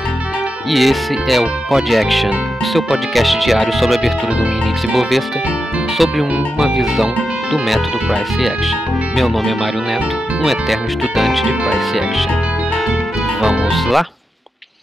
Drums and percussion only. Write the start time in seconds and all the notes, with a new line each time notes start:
0.05 low agogo
0.34 low agogo
0.90 low agogo
1.33 low agogo
1.90 low agogo
2.04 muted conga
2.32 muted conga, low agogo
2.60 high conga, low agogo
2.88 muted conga
3.16 muted conga, low agogo
3.45 high conga
3.60 low agogo
3.73 high conga
4.18 low agogo
4.31 muted conga
4.59 muted conga, low agogo
4.87 high conga, low agogo
5.16 muted conga
5.44 muted conga, low conga, low agogo
5.73 high conga, low conga
5.89 low agogo
6.02 high conga
6.45 low agogo
6.59 muted conga
6.88 muted conga, low agogo
7.16 high conga, low agogo
7.45 muted conga
7.72 muted conga, low agogo
8.01 high conga
8.16 low agogo
8.29 high conga
8.72 low agogo
8.88 muted conga
9.16 muted conga, low agogo
9.44 high conga, low agogo
9.73 muted conga
10.01 muted conga, low conga, low agogo
10.30 high conga, low conga
10.44 low agogo
10.58 high conga
11.01 low agogo
11.16 muted conga
11.44 high conga, low agogo
11.72 low agogo
12.02 muted conga
12.29 muted conga, low agogo
12.59 muted conga
12.72 low agogo
12.87 high conga
13.15 high conga
13.29 low agogo
13.44 muted conga
13.70 low conga, low agogo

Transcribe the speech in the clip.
e esse é o Pod Action, o seu podcast diário sobre a abertura do mini índice Bovespa, sobre uma visão do método Price Action. Meu nome é Mário Neto, um eterno estudante de Price Action. Vamos lá?